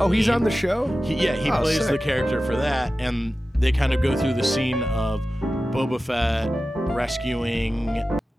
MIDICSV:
0, 0, Header, 1, 4, 480
1, 0, Start_track
1, 0, Tempo, 334821
1, 1231, Time_signature, 4, 2, 24, 8
1, 11747, End_track
2, 0, Start_track
2, 0, Title_t, "Grand piano"
2, 0, Program_c, 0, 0
2, 0, Note_on_c, 0, 70, 59
2, 510, Note_off_c, 0, 70, 0
2, 586, Note_on_c, 0, 55, 60
2, 591, Note_on_c, 0, 62, 52
2, 595, Note_on_c, 0, 58, 58
2, 601, Note_on_c, 0, 64, 64
2, 742, Note_off_c, 0, 55, 0
2, 745, Note_off_c, 0, 62, 0
2, 747, Note_off_c, 0, 58, 0
2, 750, Note_off_c, 0, 64, 0
2, 1249, Note_on_c, 0, 55, 49
2, 1262, Note_on_c, 0, 57, 43
2, 1267, Note_on_c, 0, 60, 43
2, 1269, Note_on_c, 0, 63, 55
2, 1711, Note_on_c, 0, 72, 78
2, 2193, Note_on_c, 0, 75, 72
2, 2206, Note_off_c, 0, 72, 0
2, 2498, Note_off_c, 0, 75, 0
2, 2499, Note_on_c, 0, 74, 78
2, 2571, Note_off_c, 0, 55, 0
2, 2577, Note_off_c, 0, 57, 0
2, 2580, Note_off_c, 0, 60, 0
2, 2581, Note_off_c, 0, 63, 0
2, 3127, Note_on_c, 0, 72, 86
2, 3162, Note_on_c, 0, 55, 47
2, 3171, Note_on_c, 0, 57, 49
2, 3175, Note_on_c, 0, 60, 47
2, 3177, Note_off_c, 0, 74, 0
2, 3186, Note_on_c, 0, 63, 58
2, 3631, Note_on_c, 0, 69, 67
2, 3635, Note_off_c, 0, 72, 0
2, 3874, Note_off_c, 0, 55, 0
2, 3879, Note_off_c, 0, 57, 0
2, 3881, Note_off_c, 0, 60, 0
2, 3886, Note_off_c, 0, 63, 0
2, 4354, Note_off_c, 0, 69, 0
2, 5556, Note_on_c, 0, 72, 71
2, 5848, Note_on_c, 0, 55, 63
2, 5859, Note_on_c, 0, 58, 61
2, 5861, Note_on_c, 0, 62, 63
2, 5876, Note_on_c, 0, 64, 73
2, 6010, Note_on_c, 0, 76, 83
2, 6013, Note_off_c, 0, 55, 0
2, 6019, Note_off_c, 0, 58, 0
2, 6020, Note_off_c, 0, 62, 0
2, 6028, Note_off_c, 0, 64, 0
2, 6049, Note_off_c, 0, 72, 0
2, 6296, Note_off_c, 0, 76, 0
2, 6305, Note_on_c, 0, 72, 65
2, 6312, Note_on_c, 0, 55, 63
2, 6329, Note_on_c, 0, 58, 57
2, 6336, Note_on_c, 0, 67, 70
2, 6339, Note_on_c, 0, 62, 56
2, 6484, Note_on_c, 0, 74, 75
2, 6486, Note_off_c, 0, 55, 0
2, 6494, Note_off_c, 0, 58, 0
2, 6498, Note_off_c, 0, 67, 0
2, 6499, Note_off_c, 0, 62, 0
2, 6507, Note_off_c, 0, 72, 0
2, 6555, Note_off_c, 0, 74, 0
2, 6781, Note_on_c, 0, 73, 90
2, 7762, Note_on_c, 0, 55, 61
2, 7773, Note_on_c, 0, 57, 56
2, 7779, Note_on_c, 0, 61, 56
2, 7786, Note_on_c, 0, 64, 58
2, 8361, Note_off_c, 0, 73, 0
2, 8392, Note_off_c, 0, 55, 0
2, 8398, Note_off_c, 0, 57, 0
2, 8400, Note_off_c, 0, 61, 0
2, 8404, Note_off_c, 0, 64, 0
2, 9207, Note_on_c, 0, 53, 55
2, 9214, Note_on_c, 0, 57, 50
2, 9228, Note_on_c, 0, 60, 50
2, 9232, Note_on_c, 0, 64, 62
2, 9363, Note_on_c, 0, 74, 66
2, 9373, Note_off_c, 0, 53, 0
2, 9376, Note_off_c, 0, 57, 0
2, 9383, Note_off_c, 0, 60, 0
2, 9385, Note_off_c, 0, 64, 0
2, 9677, Note_on_c, 0, 53, 57
2, 9685, Note_on_c, 0, 57, 52
2, 9690, Note_on_c, 0, 60, 59
2, 9695, Note_on_c, 0, 67, 58
2, 9823, Note_off_c, 0, 74, 0
2, 9848, Note_off_c, 0, 53, 0
2, 9852, Note_off_c, 0, 57, 0
2, 9854, Note_off_c, 0, 60, 0
2, 9857, Note_off_c, 0, 67, 0
2, 9883, Note_on_c, 0, 77, 78
2, 9955, Note_off_c, 0, 77, 0
2, 10149, Note_on_c, 0, 76, 86
2, 10775, Note_off_c, 0, 76, 0
2, 11289, Note_on_c, 0, 77, 69
2, 11609, Note_on_c, 0, 53, 67
2, 11612, Note_on_c, 0, 57, 59
2, 11624, Note_on_c, 0, 59, 61
2, 11630, Note_on_c, 0, 62, 67
2, 11746, Note_off_c, 0, 77, 0
2, 11747, Note_off_c, 0, 53, 0
2, 11747, Note_off_c, 0, 57, 0
2, 11747, Note_off_c, 0, 59, 0
2, 11747, Note_off_c, 0, 62, 0
2, 11747, End_track
3, 0, Start_track
3, 0, Title_t, "Upright bass"
3, 0, Program_c, 1, 32
3, 0, Note_on_c, 1, 36, 78
3, 219, Note_off_c, 1, 36, 0
3, 262, Note_on_c, 1, 31, 83
3, 1179, Note_off_c, 1, 31, 0
3, 1230, Note_on_c, 1, 29, 78
3, 2143, Note_off_c, 1, 29, 0
3, 2187, Note_on_c, 1, 33, 77
3, 2785, Note_off_c, 1, 33, 0
3, 2820, Note_on_c, 1, 36, 49
3, 2975, Note_off_c, 1, 36, 0
3, 2984, Note_on_c, 1, 31, 61
3, 3114, Note_off_c, 1, 31, 0
3, 3123, Note_on_c, 1, 36, 76
3, 4049, Note_off_c, 1, 36, 0
3, 4100, Note_on_c, 1, 33, 81
3, 5018, Note_off_c, 1, 33, 0
3, 5083, Note_on_c, 1, 36, 82
3, 5673, Note_off_c, 1, 36, 0
3, 5707, Note_on_c, 1, 40, 57
3, 5858, Note_off_c, 1, 40, 0
3, 5875, Note_on_c, 1, 37, 63
3, 6023, Note_off_c, 1, 37, 0
3, 6030, Note_on_c, 1, 31, 78
3, 6943, Note_off_c, 1, 31, 0
3, 6979, Note_on_c, 1, 33, 72
3, 7897, Note_off_c, 1, 33, 0
3, 7927, Note_on_c, 1, 28, 73
3, 8851, Note_off_c, 1, 28, 0
3, 8901, Note_on_c, 1, 38, 80
3, 9628, Note_off_c, 1, 38, 0
3, 9840, Note_on_c, 1, 33, 79
3, 10577, Note_off_c, 1, 33, 0
3, 10622, Note_on_c, 1, 32, 64
3, 10805, Note_off_c, 1, 32, 0
3, 10822, Note_on_c, 1, 31, 81
3, 11738, Note_off_c, 1, 31, 0
3, 11747, End_track
4, 0, Start_track
4, 0, Title_t, "Muted upright bass strokes"
4, 9673, Note_on_c, 9, 29, 32
4, 9817, Note_off_c, 9, 29, 0
4, 11747, End_track
0, 0, End_of_file